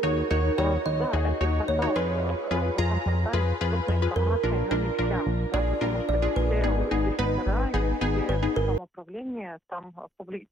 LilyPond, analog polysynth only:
\new Staff \with { instrumentName = "Analog polysynth" } { \time 4/4 \key ees \minor \tempo 4 = 109 <ees' ges' des''>8 <ees' ges' des''>8 <ees' ges' des''>8. r16 <ees' ges' aes'>8 <ees' ges' des''>8 r16 <ees' ges' des''>16 <f' aes' ces''>8~ | <f' aes' ces''>16 r16 <f' aes' ces''>8 <f' aes' bes''>8. r16 <f' aes' ces''>8 <f' aes' ces''>8 r16 <f' aes' ces''>8 r16 | <d' f' bes'>8 <d' f' bes'>8 <d' f' bes'>8. r16 <d' f' aes'>8 <d' f' bes'>8 r16 <d' f' aes'>8 r16 | <ces' ees' aes'>8 <ces' ees' aes'>8 <ces' ees' ces''>8. r16 <ces' ees' aes'>8 <ces' ees' aes'>8 r16 <ces' ees' aes'>8 r16 | }